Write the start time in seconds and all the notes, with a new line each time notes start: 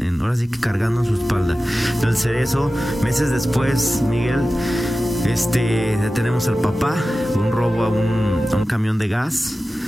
0.59 A#1 A#2 F4
1.21 F3
1.36 D4
1.67 D4
1.92 C5
1.99 A4
2.46 A#4
3.11 A5
3.34 C4
3.39 A4
3.86 F4
5.03 D4
5.70 G4
6.14 A#1 A4
7.08 C5
7.56 C4
7.74 F4
7.79 A4
7.84 C5
7.98 C5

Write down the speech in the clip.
en, ahora sí que cargando en su espalda. En el cerezo, meses después, Miguel, este, detenemos al papá por un robo a un, a un camión de gas